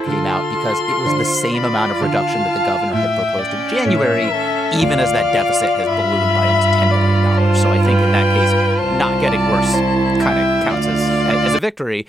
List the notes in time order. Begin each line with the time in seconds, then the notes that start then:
0.07 D3 F4 A4 C6
0.58 F4
1.06 D3 C5
1.54 F4 D5 B5
2.01 D3 F5 A5
2.48 F4
2.93 A2 E5 G5
3.39 C#4 D5
3.85 A2 C#5 E5
4.33 C#4 A4
4.79 D2 F4 D5 F5
5.33 F4
5.87 G2 F4 E5 B5
6.91 D5
7.37 C5 A5
7.85 B4 G5
8.79 C2 C5 A5
9.27 D5
9.74 E4 C5
10.22 E5 G5
10.70 D2 F4 D5 F5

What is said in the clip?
came out because it was the same amount of reduction that the governor had proposed in January, mm. even as that deficit has ballooned by almost $10 billion. So I think in that case, not getting worse kind of counts as as a victory.